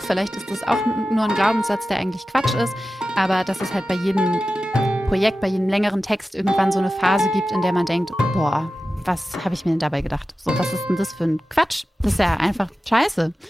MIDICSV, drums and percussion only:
0, 0, Header, 1, 3, 480
1, 0, Start_track
1, 0, Tempo, 1149425
1, 1981, Time_signature, 10, 3, 24, 8
1, 5308, End_track
2, 0, Start_track
2, 0, Title_t, "Darbuka"
2, 302, Note_on_c, 9, 63, 63
2, 343, Note_off_c, 9, 63, 0
2, 542, Note_on_c, 9, 63, 61
2, 584, Note_off_c, 9, 63, 0
2, 1023, Note_on_c, 9, 64, 80
2, 1064, Note_off_c, 9, 64, 0
2, 1503, Note_on_c, 9, 63, 61
2, 1545, Note_off_c, 9, 63, 0
2, 1981, Note_on_c, 9, 64, 87
2, 2023, Note_off_c, 9, 64, 0
2, 2222, Note_on_c, 9, 62, 27
2, 2264, Note_off_c, 9, 62, 0
2, 2702, Note_on_c, 9, 63, 59
2, 2743, Note_off_c, 9, 63, 0
2, 2940, Note_on_c, 9, 63, 60
2, 2982, Note_off_c, 9, 63, 0
2, 3181, Note_on_c, 9, 62, 25
2, 3223, Note_off_c, 9, 62, 0
2, 3420, Note_on_c, 9, 64, 86
2, 3462, Note_off_c, 9, 64, 0
2, 3662, Note_on_c, 9, 62, 30
2, 3704, Note_off_c, 9, 62, 0
2, 3903, Note_on_c, 9, 63, 69
2, 3945, Note_off_c, 9, 63, 0
2, 4142, Note_on_c, 9, 62, 26
2, 4184, Note_off_c, 9, 62, 0
2, 4381, Note_on_c, 9, 64, 77
2, 4423, Note_off_c, 9, 64, 0
2, 5308, End_track
3, 0, Start_track
3, 0, Title_t, "Frame drum"
3, 303, Note_on_c, 9, 64, 69
3, 345, Note_off_c, 9, 64, 0
3, 545, Note_on_c, 9, 64, 67
3, 586, Note_off_c, 9, 64, 0
3, 1024, Note_on_c, 9, 64, 75
3, 1066, Note_off_c, 9, 64, 0
3, 1506, Note_on_c, 9, 64, 68
3, 1548, Note_off_c, 9, 64, 0
3, 1985, Note_on_c, 9, 64, 89
3, 2027, Note_off_c, 9, 64, 0
3, 2705, Note_on_c, 9, 64, 65
3, 2747, Note_off_c, 9, 64, 0
3, 2942, Note_on_c, 9, 64, 57
3, 2984, Note_off_c, 9, 64, 0
3, 3421, Note_on_c, 9, 64, 81
3, 3462, Note_off_c, 9, 64, 0
3, 3900, Note_on_c, 9, 64, 67
3, 3942, Note_off_c, 9, 64, 0
3, 4380, Note_on_c, 9, 64, 74
3, 4422, Note_off_c, 9, 64, 0
3, 5308, End_track
0, 0, End_of_file